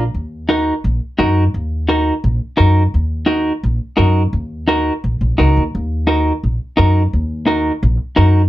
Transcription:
0.14 upright bass D#2
0.49 clean electric guitar D#4 F#4 A#4
0.84 upright bass A#1
1.19 upright bass F#2, clean electric guitar D#4 F#4 A#4
1.54 upright bass D#2
1.89 clean electric guitar D#4 F#4 A#4
2.24 upright bass A#1
2.57 upright bass F#2, clean electric guitar D#4 F#4 A#4
2.94 upright bass D#2
3.26 clean electric guitar D#4 F#4 A#4
3.63 upright bass A#1
3.97 upright bass F#2, clean electric guitar D#4 F#4 A#4
4.33 upright bass D#2
4.68 clean electric guitar D#4 F#4 A#4
5.04 upright bass A#1
5.21 upright bass A#1
5.38 upright bass C#2, clean electric guitar D#4 F#4 A#4
5.57 upright bass D#2
5.75 upright bass D#2
6.07 clean electric guitar D#4 F#4 A#4
6.43 upright bass A#1
6.77 upright bass F#2, clean electric guitar D#4 F#4 A#4
7.13 upright bass D#2
7.47 clean electric guitar D#4 F#4 A#4
7.83 upright bass A#1
8.16 upright bass F#2, clean electric guitar D#4 F#4 A#4

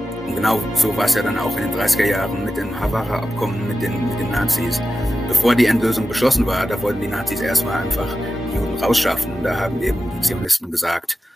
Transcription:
Already playing: double bass section A#1, cello section A#2, trombone section A#2 F3, french horn section A#3 C#4, viola section C#4, violin section F4 A#4
0.63 taiko
2.82 double bass section A#1, trombone section A#2 G#3, cello section A#2, french horn section A#3 C4, viola section C4, violin section D#4 G#4, taiko
4.37 taiko
5.03 taiko
6.34 double bass section A#1, cello section A#2, trombone section A#2 G3, french horn section A#3 D#4, viola section A#3, violin section G4, taiko
6.39 violin section D#4
7.90 taiko
8.55 taiko
9.86 double bass section A#1, trombone section F2 G#3, timpani A#2, cello section A#2, french horn section C4 F4, viola section C4, violin section F4, taiko
9.90 violin section G#4
9.95 timpani A#2
10.04 timpani A#2
10.12 timpani A#2
10.19 timpani A#2
10.25 timpani A#2
10.33 timpani A#2
10.41 timpani A#2

